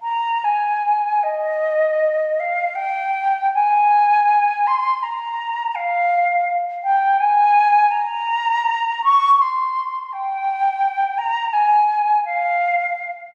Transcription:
\new Staff \with { instrumentName = "Flute" } { \time 6/8 \key f \minor \tempo 4. = 54 bes''8 aes''4 ees''4. | f''8 g''4 aes''4. | c'''8 bes''4 f''4 r8 | g''8 aes''4 bes''4. |
des'''8 c'''4 g''4. | bes''8 aes''4 f''4 r8 | }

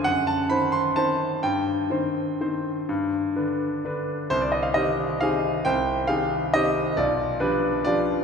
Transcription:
\new Staff \with { instrumentName = "Grand piano" } { \time 3/4 \key c \minor \tempo 4 = 132 << { fis''8 a''8 b''8 c'''8 a''4 | g''2.~ | g''2~ g''8 r8 | c''16 d''16 ees''16 f''16 <g' ees''>4 <aes' f''>4 |
<c'' g''>4 <aes' f''>4 <g' ees''>4 | <f' d''>4 <d' b'>4 <f' d''>4 | } \\ { fis,4 <dis c' c''>4 <dis c' c''>4 | g,4 <ees c' c''>4 <ees c' c''>4 | g,4 <d d' b'>4 <d d' b'>4 | c,4 <ees c'>4 <ees c' g'>4 |
c,4 <ees c' g'>4 <ees c'>4 | b,,4 <f g'>4 <f d' g'>4 | } >> }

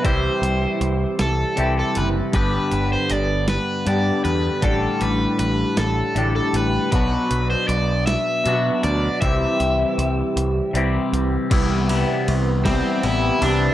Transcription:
<<
  \new Staff \with { instrumentName = "Overdriven electric guitar" } { \time 6/8 \key c \lydian \tempo 4. = 52 c''4. a'8. a'16 b'8 | b'8. c''16 d''8 b'8 d''8 b'8 | a'8 b'8 b'8 a'8. a'16 b'8 | b'8. c''16 d''8 e''4 d''8 |
e''2 r4 | r4. c'8 e'8 d'8 | }
  \new Staff \with { instrumentName = "Clean electric guitar" } { \time 6/8 \key c \lydian <c g c' e' g'>2 <c g c' e' g'>4 | <g, d g b d' g'>2 <g, d g b d' g'>4 | <a, d g d' g'>2 <a, d g d' g'>4 | <b, fis b d' fis'>2 <b, fis b d' fis'>4 |
<c g c' e' g'>2 <c g c' e' g'>4 | <c g b e'>8 <c g b e'>4 <c g b e'>8 <c g b e'>8 <c g b e'>8 | }
  \new Staff \with { instrumentName = "Clean electric guitar" } { \clef bass \time 6/8 \key c \lydian <c e g e' g'>2 <c e g e' g'>4 | <g, d g b d' g'>2 <g, d g b d' g'>4 | <a, d g d' g'>2 <a, d g d' g'>4 | <b, fis b d' fis'>2 <b, fis b d' fis'>4 |
<c e g c' g'>2 <c e g c' g'>4 | <c e g b g'>8 <c e g b g'>4 <c e g b g'>8 <c e g b g'>8 <c e g b g'>8 | }
  \new Staff \with { instrumentName = "Picked electric bass" } { \clef bass \time 6/8 \key c \lydian c,8 c,8 c,8 c,8 c,8 fis,,8 | g,,8 g,,8 g,,4 g,8 e,8 | a,,8 a,,8 a,,8 a,,8 a,,8 a,,8 | b,,8 b,,8 b,,4 b,8 d,8 |
c,8 c,8 c,8 c,8 c,8 c,8 | c,4 c,4 a,,8 c,8 | }
  \new DrumStaff \with { instrumentName = "Drums" } \drummode { \time 6/8 <hh bd>8 hh8 hh8 <hh sn>8 hh8 hh8 | <hh bd>8 hh8 hh8 <hh sn>8 hh8 hh8 | <hh bd>8 hh8 hh8 <hh sn>8 hh8 hh8 | <hh bd>8 hh8 hh8 <hh sn>8 hh8 hh8 |
<hh bd>8 hh8 hh8 hh8 hh8 hh8 | <cymc bd cymr>8 cymr8 cymr8 <bd cymr sn>8 cymr8 cymr8 | }
>>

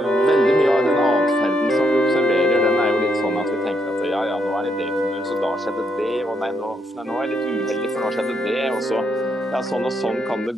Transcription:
<<
  \new Staff \with { instrumentName = "Flute" } { \time 4/4 \key c \minor \tempo 4 = 68 d''4 d''4 c''2 | b'2.~ b'8 r8 | c''2 c''2 | }
  \new Staff \with { instrumentName = "Oboe" } { \time 4/4 \key c \minor b'8 c''8 b'8 d''8 c''2 | b'2.~ b'8 r8 | g'4 f'4 ees'4 g'8 f'8 | }
  \new Staff \with { instrumentName = "Clarinet" } { \time 4/4 \key c \minor f'4 f'4 g'2 | g'4 b'4 f'4 g'8 d'8 | g'2 g'2 | }
  \new Staff \with { instrumentName = "French horn" } { \time 4/4 \key c \minor g'4 d'4 ees'8 f'4 ees'8 | d'2.~ d'8 r8 | ees'8. c'16 bes4 c'16 aes16 g4 aes8 | }
  \new Staff \with { instrumentName = "Bassoon" } { \clef bass \time 4/4 \key c \minor b,2 c4 aes,4 | g,2.~ g,8 r8 | c1 | }
>>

